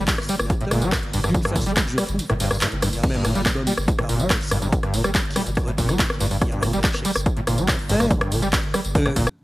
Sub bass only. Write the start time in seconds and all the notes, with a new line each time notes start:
0.18 G1
0.39 G1
0.60 G1
0.71 G1
0.82 G1
1.03 G1
1.13 G1
1.24 G1
1.45 G1
1.56 G1
1.66 G1
1.87 G1
2.08 G1
2.30 G1
2.40 G1
2.51 G1
2.72 G1
2.82 G1
2.93 G1
3.14 G1
3.25 G1
3.35 G1
3.56 G1
3.77 G1
3.98 G1
4.09 G1
4.20 G1
4.41 G1
4.51 G1
4.62 G1
4.83 G1
4.94 G1
5.04 G1
5.25 G1
5.46 G1
5.68 G1
5.78 G1
5.89 G1
6.10 G1
6.20 G1
6.31 G1
6.52 G1
6.63 G1
6.73 G1
6.94 G1
7.15 G1
7.37 G1
7.47 G1
7.58 G1
7.79 G1
7.89 G1
8.00 G1
8.21 G1
8.32 G1
8.42 G1
8.64 G1
8.85 G1
9.06 G1
9.16 G1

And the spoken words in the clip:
et dessinateurs d'une façon que je trouve personnellement. Il y a même un album qui est paru récemment qui introduit, qui, qui amène même Shakespeare dans l'affaire. Euh,